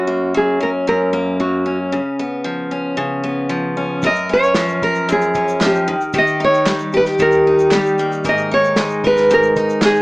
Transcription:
Already playing: steel-string acoustic guitar F#2 F#3 C#4, nylon-string guitar F#4
0.07 steel-string acoustic guitar A#3
0.34 steel-string acoustic guitar F#3, nylon-string guitar G#4
0.60 steel-string acoustic guitar C#4, nylon-string guitar A#4
0.87 steel-string acoustic guitar F#2, nylon-string guitar A#4
1.13 steel-string acoustic guitar A#3
1.40 steel-string acoustic guitar F#3, nylon-string guitar F#4
1.66 steel-string acoustic guitar C#4
1.92 steel-string acoustic guitar C#3
2.19 steel-string acoustic guitar B3
2.44 steel-string acoustic guitar F3
2.71 steel-string acoustic guitar C#4
2.97 steel-string acoustic guitar C#3
3.24 steel-string acoustic guitar B3
3.49 steel-string acoustic guitar F3
3.77 steel-string acoustic guitar C#4
4.02 steel-string acoustic guitar F#2 A#4, nylon-string guitar D#5, kick, shaker
4.15 shaker
4.29 steel-string acoustic guitar C#4
4.33 nylon-string guitar C#5
4.43 shaker
4.55 steel-string acoustic guitar F3, snare, clap, shaker
4.68 shaker
4.82 steel-string acoustic guitar A#4, nylon-string guitar A#4, kick
4.95 shaker
5.09 steel-string acoustic guitar F#2, nylon-string guitar G#4, shaker
5.21 shaker
5.34 steel-string acoustic guitar C#4, kick, shaker
5.48 shaker
5.60 steel-string acoustic guitar F3, snare, clap, shaker
5.66 nylon-string guitar G4
5.75 shaker
5.88 steel-string acoustic guitar D#3
6.01 shaker
6.13 steel-string acoustic guitar D#3 G4, kick, shaker
6.18 nylon-string guitar D#5
6.27 shaker
6.40 steel-string acoustic guitar D#4
6.44 nylon-string guitar C#5
6.54 shaker
6.66 steel-string acoustic guitar G3, snare, clap, shaker
6.79 shaker
6.93 steel-string acoustic guitar G4, shaker
6.97 nylon-string guitar B4
7.06 snare, shaker
7.19 steel-string acoustic guitar D#3, nylon-string guitar A#4, kick, shaker
7.32 shaker
7.47 steel-string acoustic guitar D#4
7.59 shaker
7.71 steel-string acoustic guitar G3, snare, clap, shaker
7.75 nylon-string guitar G4
7.86 shaker
7.98 steel-string acoustic guitar A#3, shaker
8.12 shaker
8.24 steel-string acoustic guitar G#2 A#4, kick, shaker
8.29 nylon-string guitar D#5
8.37 shaker
8.51 steel-string acoustic guitar D#4, nylon-string guitar C#5
8.64 shaker
8.76 steel-string acoustic guitar G#3, snare, clap, shaker
8.90 shaker
9.04 steel-string acoustic guitar A#4, nylon-string guitar B4, kick
9.17 snare, shaker
9.30 steel-string acoustic guitar G#2, nylon-string guitar A#4, shaker
9.43 shaker
9.56 steel-string acoustic guitar D#4, kick, shaker
9.69 shaker
9.82 steel-string acoustic guitar G#3, nylon-string guitar G#4, snare, clap, shaker
9.96 shaker

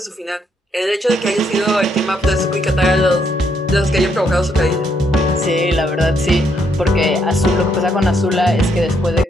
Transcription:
1.09 snare
1.24 snare
1.38 snare
1.53 snare
1.67 snare
1.82 snare
1.96 snare
2.23 fingered electric bass D2, tine electric piano D3 D4 F#4 C#5, kick, closed hi-hat, low conga
2.39 closed hi-hat, high conga
2.53 closed hi-hat, muted conga
2.68 fingered electric bass C#2, closed hi-hat
2.81 fingered electric bass D2, tine electric piano D3 D4 F#4 C#5, kick, snare
2.97 closed hi-hat, high conga
3.11 closed hi-hat, muted conga, low conga
3.25 closed hi-hat
3.40 kick, closed hi-hat
3.55 closed hi-hat
3.68 fingered electric bass C#2, closed hi-hat, muted conga, high conga
3.84 snare, closed hi-hat
3.97 kick, snare, high conga
4.13 closed hi-hat
4.26 fingered electric bass D2, closed hi-hat, muted conga, high conga, low conga
4.42 closed hi-hat
4.55 fingered electric bass D2, tine electric piano D3 D4 F#4 A4, kick, closed hi-hat, low conga
4.63 tine electric piano B4
4.70 closed hi-hat, high conga
4.84 closed hi-hat, muted conga
5.00 fingered electric bass C#2, closed hi-hat
5.13 fingered electric bass D2, tine electric piano D3 D4 F#4 C#5, kick, snare, muted conga
5.29 closed hi-hat, high conga
5.42 closed hi-hat, muted conga, low conga
5.57 closed hi-hat
5.71 kick, closed hi-hat
5.87 closed hi-hat
6.00 fingered electric bass C#2, closed hi-hat, high conga
6.16 snare, closed hi-hat
6.28 fingered electric bass D2, kick, snare, high conga
6.45 closed hi-hat
6.58 fingered electric bass F#1, closed hi-hat, muted conga, high conga, low conga
6.73 closed hi-hat
6.86 fingered electric bass G1, tine electric piano G3 F#4 A4 B4, kick, closed hi-hat, muted conga, low conga
7.02 closed hi-hat, high conga
7.15 closed hi-hat
7.31 fingered electric bass F#1, closed hi-hat
7.43 fingered electric bass G1, tine electric piano G3 F#4 A4 B4, kick, snare, muted conga
7.60 closed hi-hat, high conga
7.74 closed hi-hat, muted conga, low conga
7.88 closed hi-hat
8.02 fingered electric bass G2, kick, closed hi-hat, muted conga
8.17 closed hi-hat
8.31 closed hi-hat, high conga
8.46 fingered electric bass A2, closed hi-hat
8.59 fingered electric bass A1, kick, snare, high conga
8.76 closed hi-hat
8.89 fingered electric bass F#1, closed hi-hat, high conga, low conga
9.04 closed hi-hat
9.17 fingered electric bass G1, tine electric piano G3 F#4 A4 A#4, kick, closed hi-hat, muted conga, low conga

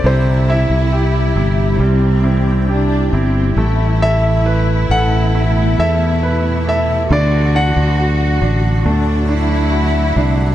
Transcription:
Already playing: ambient pad G3
0.04 fretless electric bass C2, grand piano C3 C5, ambient pad C3 E3 E4 G4, cello section E4
0.48 grand piano E4 E5
0.70 fretless electric bass C2
0.93 grand piano G4
1.36 fretless electric bass G1, grand piano E4
1.79 fretless electric bass C2, grand piano G3, cello section C4
2.24 grand piano E4
2.68 cello section D4, grand piano G4
3.12 fretless electric bass G1, cello section C4, grand piano E4
3.56 fretless electric bass A1, ambient pad B2 A3 A4, grand piano A3, cello section E4
4.02 grand piano A4 E5
4.46 grand piano B4
4.90 fretless electric bass A1, grand piano A4 F#5
5.34 grand piano E4, ambient pad G4
5.79 fretless electric bass E2, grand piano A4 E5
6.23 grand piano B4
6.67 grand piano A4 E5
7.10 fretless electric bass D2, ambient pad A2 D3 F#3 D4 F#4, grand piano D3 D5, cello section F#4
7.55 grand piano D4 F#5
7.76 fretless electric bass D2
7.98 grand piano F#4
8.42 fretless electric bass A1, grand piano D4
8.85 fretless electric bass D2, grand piano A3, ambient pad C4, cello section D4
9.28 grand piano D4, cello section E4
9.72 grand piano F#4
10.16 fretless electric bass C2, grand piano D4

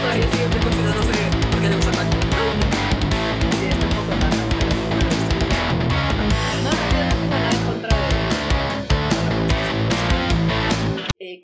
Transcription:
Already playing: picked electric bass A1, distorted electric guitar A2 E3 A3
0.12 picked electric bass A1, distorted electric guitar A2 E3
0.22 distorted electric guitar A2 E3, kick
0.32 picked electric bass A1, distorted electric guitar A2 E3, snare, open hi-hat
0.51 picked electric bass E2, distorted electric guitar A2 E3, kick
0.61 distorted electric guitar A2 E3, kick
0.72 picked electric bass A1, distorted electric guitar A2 E3, kick, open hi-hat
0.92 picked electric bass G1, distorted electric guitar A2 E3
1.02 distorted electric guitar A2 E3, kick
1.12 picked electric bass A1, distorted electric guitar A2 E3, snare, open hi-hat
1.32 picked electric bass A1, distorted electric guitar A2 E3, kick
1.42 distorted electric guitar A2 E3, kick
1.52 picked electric bass A1, distorted electric guitar A2 E3, kick, open hi-hat
1.72 picked electric bass A1, distorted electric guitar A2 E3
1.81 distorted electric guitar A2 E3, kick
1.92 picked electric bass A1, distorted electric guitar A2 E3, snare, open hi-hat
2.12 picked electric bass A1, distorted electric guitar A2 E3, kick
2.21 distorted electric guitar A2 E3, kick
2.31 picked electric bass C#2, distorted electric guitar C#3 G#3 C#4, kick, open hi-hat
2.52 picked electric bass F#1, distorted electric guitar C#3 G#3
2.62 distorted electric guitar C#3 G#3, kick
2.71 picked electric bass G1, distorted electric guitar G2 D3 G3, snare, open hi-hat
2.91 picked electric bass G#1, distorted electric guitar G2 D3, kick
3.02 distorted electric guitar G2 D3, kick
3.11 picked electric bass A1, distorted electric guitar A2 E3 A3, kick, open hi-hat
3.32 picked electric bass A1, distorted electric guitar A2 E3
3.41 distorted electric guitar A2 E3, kick
3.51 picked electric bass A1, distorted electric guitar A2 E3, snare, open hi-hat
3.71 picked electric bass E2, distorted electric guitar A2 E3, kick
3.81 distorted electric guitar A2 E3, kick
3.91 picked electric bass A1, distorted electric guitar A2 E3, kick, open hi-hat
4.11 picked electric bass G1, distorted electric guitar A2 E3
4.21 distorted electric guitar A2 E3, kick
4.31 picked electric bass A1, distorted electric guitar A2 E3, snare, open hi-hat
4.51 picked electric bass A1, distorted electric guitar A2 E3, kick
4.61 distorted electric guitar A2 E3, kick
4.70 picked electric bass A1, distorted electric guitar A2 E3, kick, open hi-hat
4.91 picked electric bass A1, distorted electric guitar A2 E3
5.01 distorted electric guitar A2 E3, kick
5.10 picked electric bass A1, distorted electric guitar A2 E3, snare, open hi-hat
5.30 picked electric bass D#2, distorted electric guitar A2 E3, kick
5.41 distorted electric guitar A2 E3, kick
5.50 picked electric bass E1, distorted electric guitar E2 B2 E3, kick, snare
5.70 picked electric bass E1, distorted electric guitar E2 B2, high tom
5.80 distorted electric guitar E2 B2
5.89 picked electric bass C#2, distorted electric guitar C#3 G#3 C#4, mid tom
6.10 picked electric bass G#1, distorted electric guitar C#3 G#3, floor tom
6.21 distorted electric guitar C#3 G#3
6.30 picked electric bass A1, distorted electric guitar A2 E3 A3, kick, crash
6.50 picked electric bass A1, distorted electric guitar A2 E3
6.70 picked electric bass A#1, distorted electric guitar A#2 F3 A#3, snare, crash
6.90 picked electric bass F2, distorted electric guitar F3 C4 F4, kick
7.11 picked electric bass A1, distorted electric guitar A2 E3, kick, crash
7.30 picked electric bass A1, distorted electric guitar A2 E3 A3
7.50 picked electric bass A1, distorted electric guitar A2 E3, snare, crash
7.90 picked electric bass C#2, distorted electric guitar C#3 G#3 C#4, kick, crash
8.10 picked electric bass A1, distorted electric guitar A2 E3 A3, kick
8.30 picked electric bass D2, distorted electric guitar D3 A3 D4, snare, crash
8.50 picked electric bass C#2, distorted electric guitar C#3 G#3 C#4, kick
8.70 muted picked electric bass stroke, muted distorted electric guitar stroke, crash
8.90 picked electric bass D2, distorted electric guitar D3 A3 D4, kick
9.10 picked electric bass A1, distorted electric guitar A2 E3, snare, crash
9.29 picked electric bass A1, distorted electric guitar A2 E3
9.50 picked electric bass A1, distorted electric guitar A2 E3 A3, kick, crash
9.70 picked electric bass A1, distorted electric guitar A2 E3
9.90 picked electric bass A#1, distorted electric guitar A#2 F3 A#3, snare, crash
10.10 picked electric bass F2, distorted electric guitar F3 C4 F4, kick
10.30 picked electric bass A1, distorted electric guitar A2 E3, kick, crash
10.50 picked electric bass A1, distorted electric guitar A2 E3 A3
10.70 picked electric bass A1, distorted electric guitar A2 E3, snare, crash

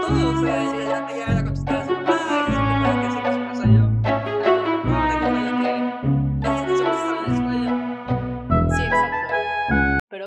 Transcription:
0.08 double bass section C#2, cello section C#3, viola section E4
0.47 viola section C#4, violin section C#5 E5 A5
0.88 violin section C#5 E5 A5
1.28 double bass section F#1, cello section F#2
1.68 viola section C#4, violin section C#5 F#5 A5
1.88 viola section F#4
2.07 viola section E4, violin section C#5 F#5 A5
2.28 viola section D4
2.47 double bass section A1, cello section A2, viola section C#4
2.86 viola section B3, violin section C#5 F#5 A5
3.26 violin section C#5 F#5 A5
3.66 double bass section A1, cello section A2
4.05 viola section C#4, violin section E5 A5
4.26 viola section G#4
4.45 viola section F#4, violin section E5 A5
4.65 viola section E4
4.85 double bass section B1, cello section B2, viola section D#4
5.25 viola section B3, violin section B4 D#5 F#5
5.64 violin section B4 D#5 F#5
6.04 double bass section C#2, cello section C#3
6.45 viola section C#4, violin section A4 E5 A5
6.65 viola section F#4
6.85 viola section E4, violin section A4 E5 A5
7.27 double bass section B1, cello section B2, viola section B3
7.67 violin section B4 E5 G#5
8.09 double bass section B1, cello section B2, violin section B4 D#5 F#5
8.50 tuba E1, double bass section E1, cello section E2, oboe E5
8.72 oboe G#5
8.91 viola section G#4, violin section B4 E5, oboe B5
9.13 oboe A5
9.31 viola section G#4, violin section B4 E5, oboe G#5
9.70 tuba C#2, double bass section C#2, cello section C#2, oboe F#5

